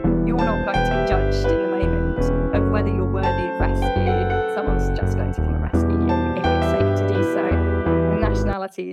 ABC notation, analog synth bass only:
X:1
M:4/4
L:1/16
Q:1/4=84
K:Em
V:1 name="Analog synth bass" clef=bass
E,,,4 E,,,2 G,,,3 z E,,,2 E,,,2 F,,,2- | F,,,4 F,,,2 F,,,3 z F,,,2 F,,,2 ^D,,,2 | E,,4 E,,2 G,,3 z E,,2 E,,2 ^G,,,2 |]